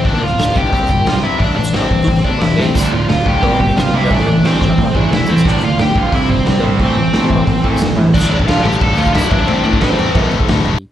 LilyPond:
<<
  \new Staff \with { instrumentName = "Lead electric guitar" } { \time 4/4 \key d \minor \tempo 4 = 178 <d' d''>8 <f' f''>4 <g' g''>4 <g' g''>8 <f' f''>8 <e' e''>8 | <d' d''>8 <d' d''>8 <c' c''>4. <d' d''>8 <e' e''>8 <c' c''>8 | <d' d''>8 <f' f''>8 <f' f''>8 <g' g''>4 <g' g''>8 <f' f''>8 <e' e''>8 | <d' d''>4 <c' c''>4. <d' d''>8 <e' e''>8 <c' c''>8 |
<d' d''>8 <f' f''>8 <g' g''>8 <f' f''>8 <e' e''>8 <c' c''>4 r8 | <c' c''>2. r4 | <d' d''>8 <d' d''>8 <f' f''>8 <g' g''>8 <a' a''>8 <f' f''>8 <e' e''>8 <d' d''>8 | <c' c''>8 <d' d''>8 <c' c''>4. r4. | }
  \new Staff \with { instrumentName = "Distorted electric guitar" } { \clef bass \time 4/4 \key d \minor <d, a, d>8 <d, a,>8 <d, a,>8 <d, a, d>8 <c g c'>8 <c g>8 <c g>8 <c g c'>8 | <a, e a>8 <a, e>8 <a, e a>8 <a, e>8 <a, e>8 <a, e a>8 <a, e>8 <a, e>8 | <d, a, d>8 <d, a,>8 <d, a,>8 <d, a, d>8 <c g c'>8 <c g>8 <c g>8 <c g c'>8 | <a, e a>8 <a, e>8 <a, e a>8 <a, e>8 <a, e>8 <a, e a>8 <a, e>8 <a, e>8 |
<d, a, d>8 <d, a,>8 <d, a,>8 <d, a, d>8 <c g c'>8 <c g>8 <c g>8 <c g c'>8 | <a, e a>8 <a, e>8 <a, e a>8 <a, e>8 <a, e>8 <a, e a>8 <a, e>8 <a, e>8 | <d, a, d>8 <d, a, d>8 <d, a, d>8 <d, a, d>8 <d, a, d>8 <d, a, d>8 <d, a, d>8 <a, e a>8 | <a, e a>8 <a, e a>8 <a, e a>8 <a, e a>8 <a, e a>8 <a, e a>8 <a, e a>8 <a, e a>8 | }
  \new Staff \with { instrumentName = "Distorted electric guitar" } { \clef bass \time 4/4 \key d \minor r1 | r1 | <d, a, d>8 <d, a,>8 <d, a,>8 <d, a, d>8 <c g c'>8 <c g>8 <c g>8 <c g c'>8 | <a, e a>8 <a, e>8 <a, e a>8 <a, e>8 <a, e>8 <a, e a>8 <a, e>8 <a, e>8 |
<d, a, d>8 <d, a,>8 <d, a,>8 <d, a, d>8 <c g c'>8 <c g>8 <c g>8 <c g c'>8 | <a, e a>8 <a, e>8 <a, e a>8 <a, e>8 <a, e>8 <a, e a>8 <a, e>8 <a, e>8 | r1 | r1 | }
  \new Staff \with { instrumentName = "Picked electric bass" } { \clef bass \time 4/4 \key d \minor d,,8 d,,8 d,,8 d,,8 c,8 g,,8 c,8 c,8 | a,,8 a,,8 a,,8 a,,8 a,,8 a,,8 e,,8 a,8 | d,,8 d,,8 d,,8 d,,8 c,8 g,,8 c,8 c,8 | a,,8 a,,8 a,,8 a,,8 a,,8 a,,8 e,,8 a,8 |
d,,8 d,,8 d,,8 d,,8 c,8 g,,8 c,8 gis,,8 | a,,8 a,,8 a,,8 a,,8 a,,8 a,,8 e,,8 a,8 | d,,8 a,,8 d,,8 a,,8 a,,8 d,8 d,,8 a,,8 | a,,8 a,8 a,,8 e,8 a,,8 a,,8 d,8 e,,8 | }
  \new DrumStaff \with { instrumentName = "Drums" } \drummode { \time 4/4 <hho bd>4 <hho sn>8 bd8 <hho bd>8 bd8 <hho sn>4 | <hho bd>4 <hho sn>8 bd8 <hho bd>8 bd8 <hho sn>8 sn8 | <cymc hho bd>4 <hho sn>8 bd8 <hho bd>8 bd8 <hho sn>4 | <hho bd>4 <hho sn>8 bd8 <hho bd>8 bd8 <hho sn>4 |
<hho bd>4 <hho sn>8 bd8 <hho bd>8 bd8 <hho sn>4 | <hho bd>4 <hho sn>8 bd8 <hho bd>8 bd8 <hho sn>4 | <cymc bd>8 cymc16 bd16 <cymc sn>8 cymc8 <cymc bd>8 cymc16 bd16 <cymc sn>8 <cymc bd>8 | cymc8 cymc16 bd16 <cymc sn>8 cymc8 <cymc bd>8 cymc16 bd16 <cymc sn>8 cymc8 | }
>>